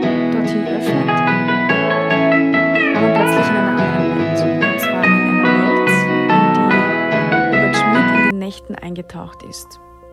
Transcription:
0.02 E2 B2 E3 G#3 B3 E4
0.44 E3 G#3 B3 E4
0.65 E3 G#3 B3 E4
0.86 C#2 E2 B2 E3 G#3 B3 E4
1.08 G#4
1.27 B1 E3 G#3 B3 E4 B4
1.48 E3 G#3 B3 E4 B4
1.69 A1 A2 E3 A3 C#4 E4 G#4 B4 C#5 E5
1.90 A4 C#5
1.96 C#5
2.10 A2 E3 A3 C#4 E4 C#5
2.32 A3 C#4 E4 E5
2.52 E2 E3 A3 C#4 E4 E5
2.73 A3 C#4 E4 C#5
2.94 A2 E3 A3 C#4 E4
3.16 B4
3.36 E1 E2 B2 E3 G#3 B3 E4 A4 B4 E5
3.56 G#4
3.77 F#1 E2 B2 E3 G#3 B3 E4
3.99 E3 G#3 B3 E4
4.19 G#1 E3 G#3 B3 E4
4.40 E3 G#3 B3 E4
4.60 A1 E2 B2 E3 G#3 B3 E4 C#5
4.83 E5
5.03 B1 B2 F#3 B3 D#4 F#4 D#5
5.43 B2 F#3 B3 D#4 F#4 B4 E5
5.65 B3 D#4 F#4 D#5
5.86 C#2 F#3 B3 D#4 F#4 B4
6.08 B3 D#4 F#4
6.28 D#2 B2 F#3 B3 D#4 F#4 A4
6.69 E2 B2 E3 G#3 B3 E4 F#4 B4 D#5
6.91 G#4 E5
7.11 D2 E2 B2 E3 G#3 B3 E4
7.31 E3 G#3 B3 E4 F#5
7.52 C#2 E3 G#3 B3 E4 E5
7.73 E3 G#3 B3 E4 G#4
7.93 B1 E2 B2 E3 G#3 B3 E4 B4
8.15 B4

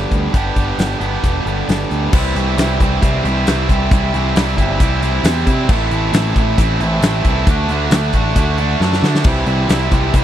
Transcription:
Already playing: G2 D3 G3 B3 D4 G4
0.11 D2, kick, closed hi-hat
0.32 G1 G2 D3 G3 B3 D4 G4, kick, closed hi-hat
0.56 G1, kick, closed hi-hat
0.78 G1, snare, closed hi-hat, tambourine
1.00 G1 G2 D3 G3 B3 D4 G4, closed hi-hat
1.23 E1, kick, closed hi-hat
1.46 G1, closed hi-hat
1.69 G1, snare, closed hi-hat, tambourine
1.91 D2, closed hi-hat
2.12 C2 C3 E3 G3 C4 E4, kick, crash
2.35 C2 G3 C4 E4, closed hi-hat
2.57 C2 C3 E3 G3 C4 E4, snare, closed hi-hat, tambourine
2.80 C2 G3 C4 E4, kick, closed hi-hat
3.01 C2 E3 G3 C4 E4, kick, closed hi-hat
3.24 C2 C3 E3 G3 C4 E4, closed hi-hat
3.46 C2 E3 G3 C4 E4, snare, closed hi-hat, tambourine
3.69 C2 G3 C4 E4, kick, closed hi-hat
3.90 C2 C3 E3 G3 C4 E4, kick, closed hi-hat
4.13 C2 G3 C4 E4, closed hi-hat
4.35 C2 C3 E3 G3 C4 E4, snare, closed hi-hat, tambourine
4.57 G1 G3 C4 E4, kick, closed hi-hat
4.80 C2 E3 G3 C4 E4, kick, closed hi-hat
5.02 C3 E3 G3 C4 E4, closed hi-hat
5.24 E2 E3 G3 C4 E4, snare, closed hi-hat, tambourine
5.46 C3 G3 C4 E4, kick, closed hi-hat
5.69 A1 A2 E3 A3 C4, kick, crash
5.73 E4
5.91 A1 A3 C4 E4, closed hi-hat
6.13 A1 A2 E3 A3 C4 E4, snare, closed hi-hat, tambourine
6.35 A1 A3 C4 E4, kick, closed hi-hat
6.58 A1 E3 A3 C4 E4, kick, closed hi-hat
6.79 A1 A3 C4 E4, closed hi-hat
6.84 A2 E3
7.01 A1 E3 A3, snare, closed hi-hat, tambourine
7.06 C4 E4
7.24 C2 C4 E4, kick, closed hi-hat
7.29 A3
7.47 D2 D3 A3 D4 F#4, kick, closed hi-hat
7.68 D2 D4 F#4, closed hi-hat
7.73 A3
7.90 D2 D3 A3 D4, snare, closed hi-hat, tambourine
7.95 F#4
8.13 A1 D4 F#4, kick, closed hi-hat
8.18 A3
8.35 D2 D3 A3 D4, kick, closed hi-hat
8.40 F#4
8.58 A3 D4 F#4, closed hi-hat
8.62 D3
8.80 F#2 D3 A3 D4 F#4, snare
8.93 snare
9.02 D3 D4 F#4, snare
9.07 A3
9.15 snare
9.24 C2 C3 E3 G3 C4, kick, crash
9.28 E4
9.46 C2 C4 E4, closed hi-hat
9.51 G3
9.69 C2 C3 E3 G3 C4 E4, snare, closed hi-hat, tambourine
9.91 C2 G3 C4 E4, kick, closed hi-hat
10.13 C2 E3 G3 C4 E4, kick, closed hi-hat

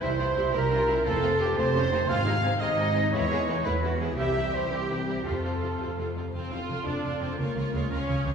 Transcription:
0.00 C2 C3 G3 E4 C5 G5
0.18 C3 G3 E4 F4
0.36 C3 G3 E4
0.53 C2 C3 G3 E4 G4 A#4
0.71 C3 G3 C#4 E4 F4
0.87 C3 G3 E4
1.05 F1 C3 A3 C4 F4 A4 A5
1.22 C3 A3 C4 F4
1.39 C3 A3 C4 F4 G4
1.56 F1 C3 A3 C4 F4 C5 A5
1.74 C3 A3 C4 C#4 F4
1.91 C3 A3 C4 D#4 F4
2.08 G#1 C3 G#3 C4 D#4 F4 F5 G#5
2.26 C3 G#3 C4 D#4 G#5
2.42 C3 G#3 C4 D#4 G#5
2.60 G#1 C3 G#3 C4 D#4 D#5 G#5
2.76 C3 G#3 C4 D#4 G#5
2.94 C3 G#3 C4 D#4 G#5
3.12 E2 E3 G#3 B3 E4 C#5 G#5
3.30 E3 G#3 B3 E4 G#4 G#5
3.48 E3 G#3 B3 D#4 E4 G#5
3.64 E2 E3 G#3 B3 E4 B4 G#5
3.83 E3 G#3 B3 E4 F#4 G#5
4.00 E3 G#3 B3 E4 G#4 G#5
4.18 C2 E3 G3 C4 E4 G4 E5 G5
4.37 E3 G3 C4 E4
4.54 E3 G3 C4 E4 C5
4.71 C2 E3 G3 C4 E4 G4 G5
4.89 E3 G3 C4 E4
5.07 E3 G3 C4 E4 G4
5.25 F2 C3 F3 C4 F4 A4 F5
5.44 C3 F3 C4 F4
5.62 C3 F3 C4 F4
5.79 F2 C3 F3 C4 F4
5.97 C3 F3 C4 F4
6.16 C3 F3 C4 F4
6.34 F1 F2 F3 C4 F4 A4 F5
6.51 F1 F2 F4 A4 F5
6.69 F1 F2 F4 A4 F5
6.86 F1 F2 D4 F4 A4 F5
7.04 F1 F2 F4 A4 F5
7.21 F1 F2 C4 F4 A4 F5
7.39 C#2 C#3 A#3 C#4 F4 C#5 F5
7.56 C#2 C#3 F4 C#5 F5
7.73 C#2 C#3 G#3 F4 C#5 F5
7.90 C#2 C#3 C#4 F4 A#4 C#5 F5
8.08 C#2 C#3 F4 G#4 C#5 F5
8.25 C#2 C#3 F4 G4 C#5 F5

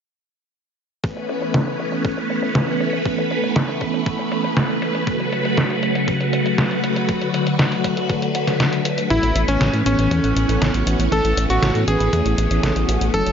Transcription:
1.04 E3 A3 B3 C#4 B4, kick, closed hi-hat
1.17 closed hi-hat
1.29 closed hi-hat
1.42 closed hi-hat
1.54 kick, snare, closed hi-hat
1.67 closed hi-hat
1.79 closed hi-hat
1.92 closed hi-hat
2.05 kick, closed hi-hat
2.17 closed hi-hat
2.30 closed hi-hat
2.43 closed hi-hat
2.55 kick, snare, closed hi-hat
2.68 closed hi-hat
2.80 closed hi-hat
2.93 closed hi-hat
3.06 kick, closed hi-hat
3.18 closed hi-hat
3.31 closed hi-hat
3.44 closed hi-hat
3.56 kick, snare, closed hi-hat
3.69 closed hi-hat
3.81 kick, closed hi-hat
3.94 closed hi-hat
4.06 kick, closed hi-hat
4.19 closed hi-hat
4.32 closed hi-hat
4.44 closed hi-hat
4.57 kick, snare, closed hi-hat
4.69 closed hi-hat
4.82 closed hi-hat
4.95 closed hi-hat
5.07 C#3 F#3 F#4, kick, closed hi-hat
5.20 closed hi-hat
5.32 closed hi-hat
5.45 closed hi-hat
5.57 kick, snare, closed hi-hat
5.70 closed hi-hat
5.83 closed hi-hat
5.95 closed hi-hat
6.08 kick, closed hi-hat
6.21 closed hi-hat
6.33 closed hi-hat
6.46 closed hi-hat
6.58 kick, snare, closed hi-hat
6.71 closed hi-hat
6.84 closed hi-hat
6.96 closed hi-hat
7.09 D3, kick, closed hi-hat
7.21 closed hi-hat
7.34 closed hi-hat
7.47 closed hi-hat
7.59 kick, snare, closed hi-hat
7.72 closed hi-hat
7.84 kick, closed hi-hat
7.97 closed hi-hat
8.10 kick, closed hi-hat
8.22 closed hi-hat
8.35 closed hi-hat
8.47 snare, closed hi-hat
8.60 kick, snare, closed hi-hat
8.73 closed hi-hat
8.85 closed hi-hat
8.98 closed hi-hat
9.10 A1 E3 A3 B3 C#4 E4 A4, kick, closed hi-hat
9.23 A1, closed hi-hat
9.36 A1, closed hi-hat
9.48 A1 E3 B3 C#4 A4, closed hi-hat
9.61 A1, kick, snare, closed hi-hat
9.73 A2, closed hi-hat
9.86 A1 E3 B3 C#4 B4, closed hi-hat
9.99 A1, closed hi-hat
10.11 E2 E3 B3 C#4 A4, kick, closed hi-hat
10.24 A1, closed hi-hat
10.36 A1, closed hi-hat
10.49 A1 E3 B3 C#4 A4, closed hi-hat
10.62 A1, kick, snare, closed hi-hat
10.74 A1 E3 B3 C#4 F#4, closed hi-hat
10.87 A1, closed hi-hat
10.99 A1, closed hi-hat
11.12 A1 E3 B3 C#4 A4, kick, closed hi-hat
11.25 A1, closed hi-hat
11.37 A1, closed hi-hat
11.50 A1 E3 B3 C#4 F#4 A4, closed hi-hat
11.62 A1, kick, snare, closed hi-hat
11.75 A2, closed hi-hat
11.88 A1 E3 B3 C#4 G#4 B4, kick, closed hi-hat
12.00 A1, closed hi-hat
12.13 E2 E3 A3 B3 C#4, kick, closed hi-hat
12.26 A1, closed hi-hat
12.38 A1, closed hi-hat
12.51 A1 E3 B3 C#4 A4, closed hi-hat
12.63 A1, kick, snare, closed hi-hat
12.76 A1 E3 B3 C#4 F#4, closed hi-hat
12.89 A1, closed hi-hat
13.01 A1, closed hi-hat
13.14 F#1 C#3 F#3 A3 C#4 F#4 A4 C#5, kick, closed hi-hat
13.26 F#1, closed hi-hat

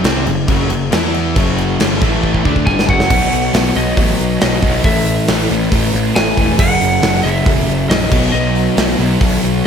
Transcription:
Already playing: F#3 C#4 G#4
0.04 C2 C3 G3 C4, snare, crash
0.26 F#1 F#2 C#3, crash
0.48 F#1 F#2 C#3 F#3, kick, crash
0.70 F#1 F#2 C#3, crash
0.92 E2 E3 B3 E4 F#4, snare, crash
1.14 crash
1.35 F#1 F#2 C#3 F#3 C#4 G#4, kick, crash
1.58 crash
1.80 G1 G2 D3 G3, snare, crash
2.00 A1 A2 E3 A3 E4 B4, kick, crash
2.23 kick
2.34 kick
2.43 D2 D3 F#3 A3 C#4 D4 G#4, kick
2.56 kick
2.66 G1 G2 D3 G3 G#5, kick
2.79 snare
2.88 F#1 F#2 C#3 F#3 F#5, kick
3.00 snare
3.10 B1 B2 F#3 B3 F#4 C#5, kick, crash
3.32 B1, open hi-hat
3.53 B1 B2 F#3 B3, snare, open hi-hat
3.75 B1 B2 F#3 B3 D#5, open hi-hat
3.97 A1 B2 F#3 B3, kick, open hi-hat
4.19 B1, open hi-hat
4.41 B1 B2 F#3 B3 D#5, snare, open hi-hat
4.62 B1 B2 F#3 B3, kick, open hi-hat
4.84 A1 A2 E3 A3 E4 B4 E5, kick, open hi-hat
5.06 open hi-hat
5.28 A1 A2 E3 A3, snare, open hi-hat
5.50 A1 A2 E3 A3, open hi-hat
5.71 A1 A2 E3 A3, kick, open hi-hat
5.93 A1, open hi-hat
6.15 A1 A2 E3 A3 G#5, snare, open hi-hat
6.37 E1 A2 E3 A3, kick, open hi-hat
6.57 F#1 F#2 C#3 F#3 C#4 G#4 F#5, kick, crash
6.81 F#1, open hi-hat
7.02 F#1 F#2 C#3 F#3, snare, open hi-hat
7.23 F#1 F#2 C#3 F#3 E5, open hi-hat
7.46 E1 F#2 C#3 F#3, kick, open hi-hat
7.68 F#1, open hi-hat
7.89 A#1 F#2 C#3 F#3 D#5, snare, open hi-hat
8.11 B1 B2 F#3 B3 F#4 C#5, kick, crash
8.32 B1 B2 F#3 B3 D#5
8.55 open hi-hat
8.76 B1 B2 F#3 B3, snare, open hi-hat
8.98 B1 B2 F#3 B3, open hi-hat
9.20 B1 B2 F#3 B3, kick, open hi-hat
9.43 B1, open hi-hat

